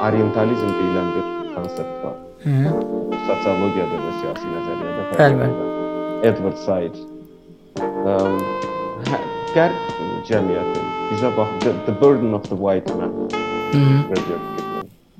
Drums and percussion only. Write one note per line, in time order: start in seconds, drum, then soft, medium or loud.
7.77 kick loud
7.77 closed hi-hat medium
8.19 closed hi-hat medium
8.62 kick medium
8.62 closed hi-hat soft
9.05 snare loud
9.05 closed hi-hat medium
9.48 closed hi-hat soft
9.89 kick loud
9.89 closed hi-hat soft
10.32 kick loud
10.32 closed hi-hat medium
10.75 closed hi-hat medium
11.18 closed hi-hat medium
11.61 snare loud
11.61 closed hi-hat medium
12.03 closed hi-hat soft
12.44 kick loud
12.44 closed hi-hat soft
12.88 kick loud
12.88 closed hi-hat medium
13.30 closed hi-hat medium
13.73 kick medium
13.73 closed hi-hat medium
14.16 snare loud
14.16 closed hi-hat medium
14.58 closed hi-hat soft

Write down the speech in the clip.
Orientalizm deyilən bir konsept var. Hı. Sosiologiyada və siyasi nəzəriyyədə fərqlənir. Edward Said. Um, qərb cəmiyyəti bizə bax the, the burden of the white man. -hı. Rudyard Kipling.